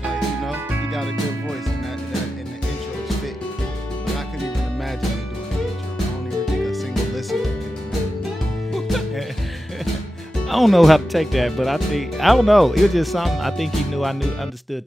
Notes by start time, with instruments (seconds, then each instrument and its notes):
Already playing: tine electric piano B1, steel-string acoustic guitar B2 G#4
0.04 clean electric guitar B3 G#4, steel-string acoustic guitar E4, snare
0.21 steel-string acoustic guitar B3, snare, hi-hat pedal
0.52 clean electric guitar D4 B4, steel-string acoustic guitar G#4, snare
0.69 steel-string acoustic guitar A2 C#4, tine electric piano A2, clean electric guitar E4 C#5, kick, snare
1.01 steel-string acoustic guitar E4, snare
1.18 steel-string acoustic guitar E3, snare, hi-hat pedal
1.49 steel-string acoustic guitar C#4, snare
1.66 tine electric piano E2, steel-string acoustic guitar A2 A4, kick, snare
1.82 snare
1.97 steel-string acoustic guitar C#4, snare
2.05 snare
2.14 steel-string acoustic guitar E3, snare, hi-hat pedal
2.45 steel-string acoustic guitar A4, snare
2.62 tine electric piano D2, steel-string acoustic guitar D3 F#4 A4, kick, snare, crash
2.78 snare
2.93 steel-string acoustic guitar D4 G4 B4, snare
3.10 kick, snare, hi-hat pedal
3.41 steel-string acoustic guitar F#4, snare
3.50 snare
3.58 tine electric piano A1, steel-string acoustic guitar A2 D4 F#4 A4, kick, snare
3.74 snare
3.89 steel-string acoustic guitar F#4, snare
4.07 steel-string acoustic guitar F#3 F#4 A4, kick, snare, hi-hat pedal
4.37 steel-string acoustic guitar D4 F#4, snare
4.55 tine electric piano B1, steel-string acoustic guitar B2 D4 F#4, kick, snare
4.86 steel-string acoustic guitar D4, snare
5.03 steel-string acoustic guitar F#3 B4 D5, kick, snare, hi-hat pedal
5.33 steel-string acoustic guitar F#4, snare
5.42 snare
5.50 tine electric piano F#2, steel-string acoustic guitar F#2 D4 F#4 B4, kick, snare
5.66 snare
5.81 steel-string acoustic guitar F#4, snare
5.99 steel-string acoustic guitar F#3, kick, snare, hi-hat pedal
6.30 steel-string acoustic guitar D4 F#4 A4, snare
6.47 steel-string acoustic guitar G2 D4 G4, tine electric piano G2, kick, snare
6.79 steel-string acoustic guitar D4, snare
6.96 steel-string acoustic guitar G3 G4 B4, kick, snare, hi-hat pedal
7.27 steel-string acoustic guitar G4 A4 B4, snare
7.36 snare
7.44 tine electric piano D2, steel-string acoustic guitar D3 D4, kick, snare
7.60 snare
7.75 steel-string acoustic guitar A4, snare
7.92 steel-string acoustic guitar F#2, kick, snare, hi-hat pedal
7.99 steel-string acoustic guitar A4
8.23 steel-string acoustic guitar G2 E4 A4, snare
8.41 tine electric piano A2, steel-string acoustic guitar A2 E4, kick, snare
8.72 steel-string acoustic guitar E4, snare
8.89 steel-string acoustic guitar E3, kick, snare, hi-hat pedal
9.20 steel-string acoustic guitar A4, snare
9.29 snare
9.37 tine electric piano E2, steel-string acoustic guitar A2 E4, kick, snare
9.53 snare
9.69 steel-string acoustic guitar A4, snare
9.78 snare
9.85 steel-string acoustic guitar E3, kick, snare, hi-hat pedal
10.17 steel-string acoustic guitar E4, snare
10.34 tine electric piano D2, steel-string acoustic guitar D3 F#4 A4, kick, snare
10.51 snare
10.66 steel-string acoustic guitar D4 G4 B4, snare
10.83 tine electric piano E2, kick, snare, hi-hat pedal
11.14 steel-string acoustic guitar F#4, snare
11.23 snare
11.32 tine electric piano D2, steel-string acoustic guitar A2 D4 F#4 A4, kick, snare
11.47 snare
11.63 steel-string acoustic guitar F#4, snare
11.72 snare
11.80 tine electric piano C#2, steel-string acoustic guitar F#3 F#4 A4, kick, snare, hi-hat pedal
12.11 steel-string acoustic guitar D4 B4 D5, snare
12.28 tine electric piano B1, steel-string acoustic guitar B2 F#4 B4, kick, snare
12.59 steel-string acoustic guitar D4, snare
12.77 steel-string acoustic guitar F#3 B4 D5, kick, snare, hi-hat pedal
13.07 steel-string acoustic guitar F#4, snare
13.17 snare
13.25 steel-string acoustic guitar F#2 D4 D5 F#5, tine electric piano F#2, kick, snare
13.41 snare
13.56 steel-string acoustic guitar F#4, snare
13.65 snare
13.73 steel-string acoustic guitar B2, kick, snare, hi-hat pedal
14.04 steel-string acoustic guitar A2, snare
14.22 tine electric piano G2, steel-string acoustic guitar G2 D4 A4, kick, snare